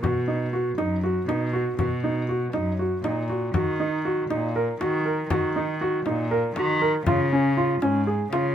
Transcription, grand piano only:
0.03 F#4
0.28 D#4
0.53 F#4
0.78 D#4
1.04 F#4
1.28 D#4
1.53 F#4
1.79 F#4
2.04 D#4
2.29 F#4
2.54 D#4
2.79 F#4
3.04 D#4
3.30 F#4
3.55 F#4
3.80 D#4
4.05 F#4
4.30 D#4
4.56 A#4
4.81 F#4
5.06 A#4
5.31 F#4
5.56 D#4
5.81 F#4
6.06 D#4
6.31 A#4
6.57 F#4
6.82 A#4
7.07 F4
7.33 C#4
7.57 F4
7.82 C#4
8.07 G#4
8.33 F4

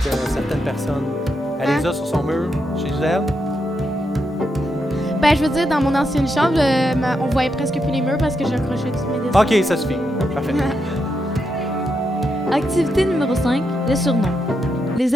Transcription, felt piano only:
Already playing: D#4 G4
0.12 A#3 D4 D#4 G4
0.36 A2 G3 C4 D4 E4 B4
2.13 E2 G3 B3 D4 F#4 A4
4.40 D3 G3 C4 E4 F4 A4
6.41 C3 G3 D4 D#4 F4 A#4
8.43 A2 G3 C4 D4 E4 B4
10.19 E2 G3 B3 D4 F#4 A4
12.46 D3 G3 C4 E4 F4 A4
14.48 C3 G3 D4 D#4 F4 A#4

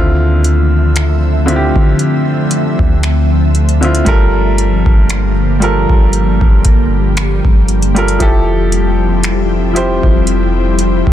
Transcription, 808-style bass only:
Already playing: D2
1.76 D3
2.79 D2
4.07 G1
4.86 G1
5.90 G1
6.42 G1
7.45 G1
8.20 F1
10.04 F1
11.07 F1

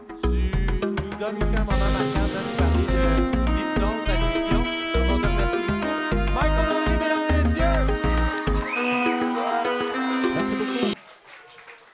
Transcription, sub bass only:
0.24 B1
0.53 F1
1.41 G1
1.70 G#1
2.16 A#1
2.59 D#2
2.88 G#1
3.33 A#1
3.76 G#1
4.06 E1
4.51 E1
4.94 B1
5.24 F1
6.11 G1
6.41 G#1
6.86 A#1
7.29 D#2
7.59 G#1
8.04 A#1
8.47 G#1

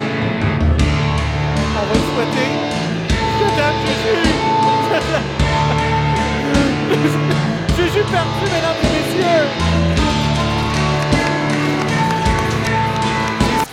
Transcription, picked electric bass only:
Already playing: C#3
0.40 C#2
0.80 D2
1.94 D3
2.71 A1
3.09 C#2
4.25 C#3
5.01 C#2
5.39 D2
6.55 D3
7.30 A1
7.68 C#2
8.83 C#3
9.58 E2
9.98 D2
11.12 D3
11.88 A1
12.26 C#2
13.40 C#3

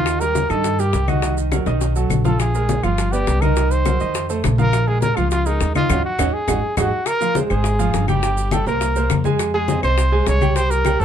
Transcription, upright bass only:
Already playing: D#2
0.50 G2
0.93 C2
1.66 B1
2.11 A#1
2.84 G1
3.28 C2
4.01 F2
4.44 A#1
5.17 C#2
5.61 D#2
5.90 D#2
6.19 D#2
6.48 G#1
6.77 G#1
7.50 G#1
7.94 G1
8.67 C2
9.10 F2
9.83 C2
10.27 C2
11.00 F2

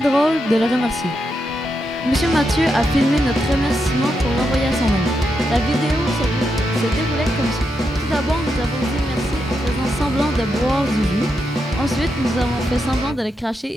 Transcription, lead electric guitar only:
Already playing: G#5
0.12 F#4 F#5
0.29 E4 E5
0.46 D4 D5
0.63 F#4 F#5
0.81 G#4 G#5
1.14 G#4 G#5
1.31 B4 B5
1.65 E4 E5
1.82 E4 E5
2.15 F#4 F#5
2.33 A4 A5
2.50 G#4 G#5
2.84 F#4 F#5
3.02 E4 E5
3.19 F#4 F#5
3.53 F#4 F#5
4.21 C#4 C#5
4.38 E4 E5
4.55 E4 E5
4.72 E4 E5
4.89 F#4 F#5
5.06 A4 A5
5.23 G#4 G#5
5.55 F#4 F#5
6.07 B4 B5
6.25 A4 A5

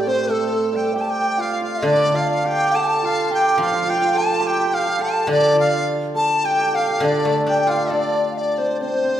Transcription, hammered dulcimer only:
Already playing: G3 A3 D4
0.07 C4
0.29 A3
0.73 G3
0.95 G4
1.38 F4
1.62 F4
1.84 D4
2.13 F4
2.44 G4
2.74 A4
3.03 F4
3.31 G4
3.59 F4
3.66 F4
3.73 F4
3.81 F4
3.88 F4
3.95 F4
4.02 F4
4.14 A4
4.41 G4
4.50 G4
4.58 G4
4.65 G4
4.73 G4
4.79 G4
4.86 G4
4.99 A4
5.28 D4
5.56 F4
6.15 A4
6.44 G4
6.51 G4
6.58 G4
6.65 G4
6.73 G4
6.79 G4
6.88 G4
6.97 F4
7.03 D4
7.48 G4
7.71 F4
7.92 D4
8.58 C4
8.81 C4
8.88 C4
8.95 C4
9.04 C4
9.09 C4

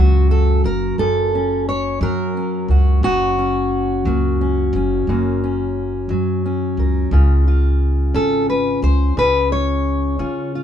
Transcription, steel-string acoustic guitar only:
Already playing: F#2 A#3 F#4
0.00 F#3
0.31 A4
0.65 A#4
0.99 F#2 A4
1.35 C#4
1.69 C#5
2.03 F#3 A#4
2.37 C#4
2.70 F#4
3.03 F#2 F#4
3.39 C#4
4.06 F#3 A#3
4.41 C#4
4.76 C#4
5.09 F#2 A#3
5.44 C#4
6.10 F#3
6.45 C#4
6.79 A#4
7.12 C#3 F4
7.48 F4
8.14 C#4 A4
8.50 B4
8.84 C5
9.17 C#3 B4
9.52 C#5
10.19 C#4 F4
10.55 F4

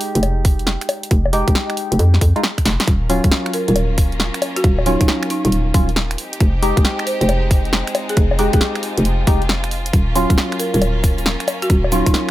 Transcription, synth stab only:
Already playing: G#3 D#4 G4
1.33 G#3 D#4 G4
2.36 G#3 D#4 F4
3.10 F#3 C#4 F4
4.86 F#3 C#4 F4
5.74 F#3 C#4 F4
6.62 G#3 D#4 G4
8.39 G#3 D#4 G4
9.27 G#3 D#4 G4
10.15 F#3 C#4 F4
11.92 F#3 C#4 F4

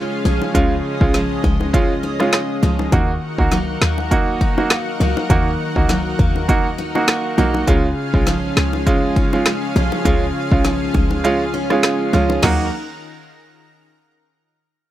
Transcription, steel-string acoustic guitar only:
Already playing: C#3 F3 G#3 C#4
0.25 F3 G#3 C#4
0.55 C#3
1.14 F3 G#3 C#4
1.44 G#3
2.03 C#4
2.33 G#3
2.63 F3 G#3 C#4
2.92 D#3
3.52 F#3 A#3 D#4
3.82 A#3
4.41 D#4
4.71 A#3
5.00 F#3 A#3 D#4
5.30 D#3
5.89 F#3 A#3 D#4
6.19 A#3
6.78 D#4
7.08 A#3
7.38 F#3 A#3 D#4
7.68 C#3
8.27 F3 G#3 C#4
8.57 G#3
9.16 C#4
9.46 G#3
9.76 F3 G#3 C#4
10.05 C#3
10.65 F3 G#3 C#4
10.95 G#3
11.54 C#4
11.84 G#3
12.13 F3 G#3 C#4
12.42 D#3 F#3 A#3 D#4

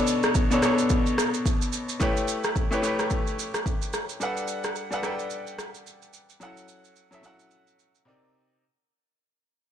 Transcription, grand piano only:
Already playing: B2 B3 D4 A4 C#5
0.50 B2 B3 D4 A4 C#5
0.62 B2 B3 D4 A4 C#5
2.00 A3 E4 G4 B4 C#5
2.71 A3 E4 G4 B4 C#5
2.82 A3 E4 G4 B4 C#5
4.20 G3 D4 A4 B4 F#5
4.90 G3 D4 A4 B4 F#5
5.02 G3 D4 A4 B4 G5
6.40 F#3 C#4 E4 A4 F#5
7.11 F#3 C#4 E4 A4 E5
7.22 F#3 C#4 E4 A4 F#5
8.05 C3 C4 D#4 A#4 D5

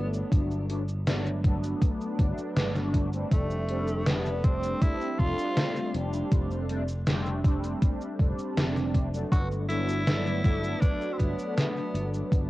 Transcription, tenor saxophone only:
3.33 A3
4.08 B3
4.45 C4
4.82 E4
5.19 F4
9.32 F#4
9.68 E4
10.81 D4
11.13 C4
11.18 B3
11.56 B3

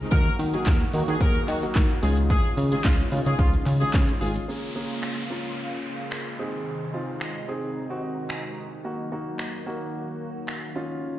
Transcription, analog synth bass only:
0.12 D#2
0.39 D#3
0.67 D#2
0.94 D#3
1.08 D#3
1.21 D#2
1.48 D#3
1.76 D#3
2.03 C#2
2.57 C#3
2.85 C#2
3.12 C#3
3.26 C#3
3.39 C#2
3.66 C#3
3.94 C#3
4.21 G#1

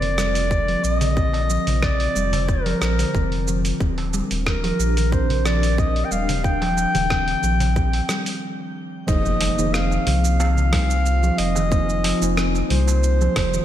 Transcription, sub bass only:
Already playing: F1
0.84 A#1
1.67 A#1
2.16 F1
2.82 A#1
3.15 F1
3.81 D#1
4.31 D#1
4.79 A#1
6.11 D#1
6.95 D#1
7.43 A#1
9.08 F1
9.58 F1
10.07 C2
11.39 F1
12.22 F1
12.71 C2
13.37 F1

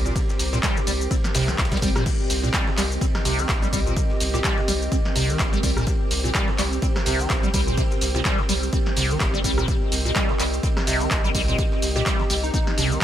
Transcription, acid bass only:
0.05 A#2
0.16 C3
0.53 A#2
0.63 G3
0.77 A#2
0.87 G3
1.11 C4
1.35 C3
1.48 D#3
1.72 G3
1.82 G3
1.96 A#2
2.06 C3
2.43 A#2
2.54 G3
2.67 A#2
2.77 G3
3.01 C4
3.25 C3
3.38 D#3
3.62 G3
3.73 G3
3.86 A#2
3.97 C3
4.34 A#2
4.44 G3
4.58 A#2
4.68 G3
4.92 C4
5.16 C3
5.29 D#3
5.53 G3
5.63 G3
5.77 A#2
5.87 C3
6.24 A#2
6.35 G3
6.48 A#2
6.58 G3
6.82 C4
7.06 C3
7.19 D#3
7.43 G3
7.54 G3
7.67 A#2
7.78 C3
8.15 A#2
8.25 G3
8.38 A#2
8.49 G3
8.73 C4
8.97 C3
9.10 D#3
9.34 G3
9.44 G3
9.58 A#2
9.68 C3
10.05 A#2
10.16 G3
10.29 A#2
10.40 G3
10.63 C4
10.87 C3
11.01 D#3
11.24 G3
11.35 G3
11.48 A#2
11.59 C3
11.96 A#2
12.06 G3
12.20 A#2
12.30 G3
12.54 C4
12.78 C3
12.91 D#3

